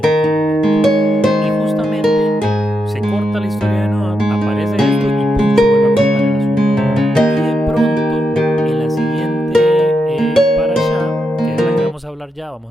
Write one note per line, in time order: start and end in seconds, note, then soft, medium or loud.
0.03 1.22 D#3 medium
0.03 0.83 A#4 medium
0.24 1.43 D#4 soft
0.63 1.83 G#3 medium
0.84 1.23 C#5 loud
1.24 2.38 D#3 medium
1.24 2.03 C5 loud
1.44 2.38 D#4 soft
1.84 3.03 G#3 medium
2.04 2.41 A#4 medium
2.42 3.60 G#2 medium
2.42 4.77 G#4 medium
3.03 4.19 G#3 medium
3.61 4.79 G#2 medium
3.61 4.40 D#4 soft
4.20 4.74 G#3 medium
4.41 4.80 D#4 soft
4.79 5.97 C#3 medium
4.79 5.38 G#3 medium
4.79 5.00 C#4 medium
4.79 7.12 F4 medium
4.79 5.57 G#4 medium
5.01 6.18 C#4 soft
5.39 6.56 G#3 medium
5.58 5.96 A#4 medium
5.97 6.95 C#3 medium
5.97 7.16 C#5 loud
6.19 7.12 C#4 soft
6.57 7.11 G#3 medium
6.77 6.97 C3 medium
6.96 7.16 C#3 medium
7.15 8.35 D#3 medium
7.15 7.76 A#3 medium
7.15 7.36 D#4 medium
7.15 7.96 G4 medium
7.15 9.15 D#5 loud
7.37 8.57 D#4 soft
7.76 8.96 A#3 medium
7.97 8.36 G4 soft
8.36 9.51 D#3 medium
8.36 9.16 G4 soft
8.58 9.78 D#4 soft
8.97 9.52 A#3 medium
9.18 9.52 G4 soft
9.55 10.76 D#3 medium
9.55 11.17 A#4 loud
9.79 10.98 D#4 soft
10.18 11.37 A#3 medium
10.36 10.76 C#5 loud
10.76 11.92 D#3 medium
10.76 11.92 C5 loud
11.00 11.92 D#4 soft
11.38 11.77 A#3 medium
11.58 11.77 F3 medium
11.58 11.92 A#4 medium
11.77 11.92 G3 medium